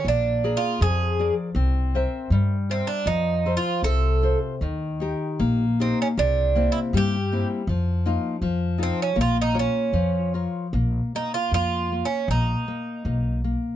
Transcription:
<<
  \new Staff \with { instrumentName = "Nylon-string guitar" } { \time 2/4 \key bes \minor \tempo 4 = 79 bes8 <aes' bes' d''>8 f8 <aes' bes' d''>8 | c'8 <bes' c'' e''>8 g8 <bes' c'' e''>8 | f8 <f' a' c''>8 c8 <f' a' c''>8 | ees8 <ees' g' bes'>8 bes8 <ees' g' bes'>8 |
c8 <bes c' e'>8 g8 <bes c' e'>8 | f8 <bes ees' f'>8 f8 <ees' f' a'>8 | bes8 <f' bes' des''>8 f8 <f' bes' des''>8 | bes8 bes8 bes8 bes8 |
bes8 bes8 bes8 bes8 | }
  \new Staff \with { instrumentName = "Bouzouki" } { \time 2/4 \key bes \minor \tuplet 3/2 { d'4 f'8 } aes'8. r16 | r4. c'16 d'16 | \tuplet 3/2 { ees'4 f'8 } a'8. r16 | r4. c'16 des'16 |
\tuplet 3/2 { d'4 e'8 } g'8. r16 | r4. c'16 des'16 | f'16 ees'16 des'4 r8 | r8 ees'16 f'16 \tuplet 3/2 { f'4 des'8 } |
ees'4. r8 | }
  \new Staff \with { instrumentName = "Upright bass" } { \clef bass \time 2/4 \key bes \minor bes,,4 f,4 | c,4 g,4 | f,4 c,4 | ees,4 bes,,4 |
c,4 g,4 | f,4 f,4 | bes,,4 f,4 | bes,,8 r8 f,4 |
bes,,8 r8 ces,4 | }
>>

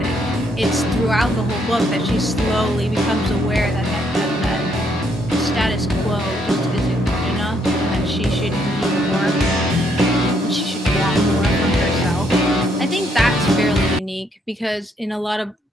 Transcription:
<<
  \new Staff \with { instrumentName = "Distorted electric guitar" } { \clef bass \time 4/4 \key d \lydian \tempo 4 = 103 <e, b, e>8 <e, b,>8 <e, b, e>8 <e, b,>8 <e, b,>8 <e, b, e>8 <e, b,>8 <e, b,>8 | <e, b, e>8 <e, b,>8 <e, b, e>8 <e, b,>8 <e, b,>8 <e, b, e>8 <d a d'>8 <d a d'>8 | <e, b, e>8 <e, b,>8 <e, b, e>8 <e, b,>8 <e, b,>8 <e, b, e>8 <e, b,>8 <e, b,>8 | <e, b, e>8 <e, b,>8 <e, b, e>8 <e, b,>8 <e, b,>8 <e, b, e>8 <d a d'>8 <d a d'>8 |
e,8 e,8 b,8 r4 d8 e,8 e,8 | e,8 e,8 b,8 r4 d8 e,8 e,8 | }
  \new Staff \with { instrumentName = "Distorted electric guitar" } { \clef bass \time 4/4 \key d \lydian r1 | r1 | r1 | r1 |
e,8 e,8 b,8 r4 d8 e,8 e,8 | e,8 e,8 b,8 r4 d8 e,8 e,8 | }
  \new Staff \with { instrumentName = "Picked electric bass" } { \clef bass \time 4/4 \key d \lydian e,,8 a,,8 e,,8 e,,8 e,,4 d,8 b,,8 | e,,4 e,,8 e,,8 e,,8 e,,8 d,8 d,8 | e,,8 a,,8 e,,8 e,,8 e,,4 d,8 b,,8 | e,,4 e,,8 e,,8 e,,8 cis,8 d,8 d,8 |
e,,8 e,,8 b,,8 r4 d,8 e,,8 e,,8 | e,,8 e,,8 b,,8 r4 d,8 e,,8 e,,8 | }
  \new DrumStaff \with { instrumentName = "Drums" } \drummode { \time 4/4 hho8 hho8 <hho sn>8 <hho bd>8 <hho bd>8 hho8 <hho sn>8 <hho bd>8 | <hho bd>8 hho8 <hho sn>8 <hho bd>8 <hho bd>8 hho8 <hho sn>8 <hho bd>8 | hho8 hho8 <hho sn>8 <hho bd>8 <hho bd>8 hho8 <hho sn>8 <hho bd>8 | <hho bd>8 hho8 <hho sn>8 <hho bd>8 <hho bd>8 hho8 <hho sn>8 sn16 sn16 |
<cymc bd>8 hho8 <hho sn>16 sn16 hho8 hho8 <hho bd>8 <hho sn>16 sn16 <hho bd>8 | <hho bd>8 hho8 <hho sn>16 sn16 hho8 hho8 <hho bd>8 <hho sn>8 <hho bd>8 | }
>>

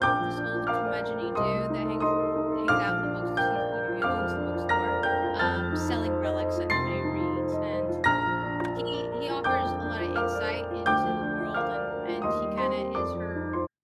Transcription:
\new Staff \with { instrumentName = "Upright piano" } { \time 4/4 \key bes \major \tempo 4 = 89 << { <g'' d''' g'''>4 <f'' d''' f'''>4 <ees'' c''' ees'''>4 <ees'' c''' ees'''>4 | <f'' d''' f'''>4 <g'' g'''>4 <f'' d''' f'''>4 <bes'' f''' bes'''>8 <g'' g'''>8 | <a'' f''' a'''>2 <c''' a''' c''''>2 | <bes'' f''' bes'''>2 <g'' d''' g'''>4 <f'' d''' f'''>8 r8 |
<g'' d''' g'''>4 <f'' d''' f'''>4 <ees'' c''' ees'''>8 <c'' c'''>8 <d'' d'''>8. <c'' c'''>16 | } \\ { bes,,16 f16 d'16 f'16 bes'16 d''16 bes'16 f'16 c,16 a16 ees'16 a'16 ees'16 a'16 ees'16 a'16 | bes,,16 f16 d'16 f'16 bes'16 d''16 bes'16 f'16 f,16 f16 d'16 f'16 bes'16 d''16 bes'16 f'16 | f,16 f16 ees'16 f'16 c''16 ees''16 c''16 f'16 c16 f16 ees'16 f'16 c''16 ees''16 c''16 f'16 | bes,,16 f16 d'16 f'16 bes'16 d''16 bes'16 f'16 f,16 f16 d'16 f'16 bes'16 d''16 bes'16 f'16 |
d,16 f16 d'16 f'16 bes'16 d''16 bes'16 f'16 ees,16 g16 c'16 g'16 f,16 f16 ees'16 f'16 | } >> }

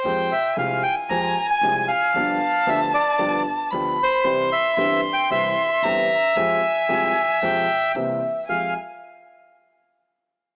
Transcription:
<<
  \new Staff \with { instrumentName = "Violin" } { \time 4/4 \key f \minor \tempo 4 = 114 g''4 aes''2. | a''2. b''4 | c'''4 c'''2 bes''4 | aes''2 g''4 e''4 |
aes''8 r2. r8 | }
  \new Staff \with { instrumentName = "Bandoneon" } { \time 4/4 \key f \minor c''8 e''8 f''8 g''8 bes''8. aes''8. f''8~ | f''4 e''8 d''4 r4 c''8~ | c''8 e''8~ \tuplet 3/2 { e''8. r16 g''8 } e''2~ | e''2. r4 |
f''8 r2. r8 | }
  \new Staff \with { instrumentName = "Grand piano" } { \clef bass \time 4/4 \key f \minor <f, f aes c' g'>8 r8 <c, c f aes c' g'>8 r8 <f, f aes c' g'>8 r8 <c, c f aes c' g'>8 r8 | <g,, g, f b d' g'>8 r8 <d, d f b d' g'>8 r8 <g,, g, f b d' g'>8 r8 <d, d f b d' g'>8 r8 | <c, c e g c' g'>8 r8 <g,, g, e g c' g'>8 r8 <c, c e g c' g'>8 r8 <g,, g, e g c' g'>8 r8 | <f, f aes c' g'>8 r8 <c, c f aes c' g'>8 r8 <f, f aes c' g'>8 r8 <c, c e bes c' g'>8 r8 |
<f, aes f' g'>8 r2. r8 | }
  \new Staff \with { instrumentName = "Upright bass" } { \clef bass \time 4/4 \key f \minor f,8 r8 c,8 r8 f,8 r8 c,8 r8 | g,,8 r8 d,8 r8 g,,8 r8 d,8 r8 | c,8 r8 g,,8 r8 c,8 r8 g,,8 r8 | f,8 r8 c,8 r8 f,8 r8 c,8 r8 |
f,8 r2. r8 | }
>>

